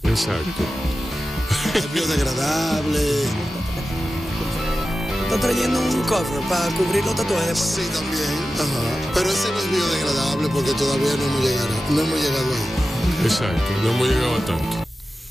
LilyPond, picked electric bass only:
\new Staff \with { instrumentName = "Picked electric bass" } { \clef bass \time 4/4 \key a \minor \tempo 4 = 113 a,,8 r8 c,4 d,8 r16 d8 r8 e,16 | a,,4 f,,8 r8 e,,8 r8. e,8. | a,,8 dis,8 a,,8 g,4 dis,8 a,,8 a,,8 | c,8 a,,8 g,,8 g,8 a,,8 a,,8 c,8 d,8 |
a,,8 dis,8 a,,8 g,4 dis,8 a,,8 a,,8 | c,8 a,,8 g,,8 g,8 g,,8 dis,8 d,8 a,,8 | a,,8 dis,8 a,,8 g,4 dis,8 a,,8 a,,8 | }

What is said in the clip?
Exacto. Es biodegradable. Y él está trayendo un papel plástico. Tú estás trayendo un cover para cubrir los tatuajes después que Sí, también, ajá. Pero ese no es biodegradable porque todavía no hemos llegado, a- no hemos llegado ahí. Ah. Exacto, no hemos llegado a tanto.